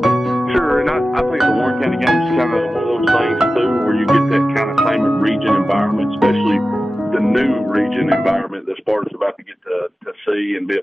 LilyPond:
\new Staff \with { instrumentName = "Upright piano" } { \time 3/4 \key b \major \tempo 4 = 86 << { <cis'' cis'''>2 <fis'' fis'''>4 | <gis'' gis'''>4. <fis'' fis'''>8 <e'' e'''>4 | <cis'' cis'''>4 <dis'' dis'''>4 <cis'' cis'''>4 | <ais' ais''>2 r8 e''8 | } \\ { \tuplet 3/2 { b,8 b8 fis'8 b'8 fis'8 b'8 cis'8 b8 fis8 } | \tuplet 3/2 { e8 e'8 b'8 gis'8 e'8 gis'8 e'8 b8 e'8 } | \tuplet 3/2 { cis8 cis'8 gis'8 dis'8 cis'8 dis'8 cis'8 gis8 cis'8 } | \tuplet 3/2 { gis,8 b8 gis'8 dis'8 b8 dis'8 b8 dis8 b8 } | } >> }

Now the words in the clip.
Sure, and I, I think the Warren County game's kind of one of those things too, where you get that kind of same region environment, especially the new region environment that Sparta's about to get to, to see and be a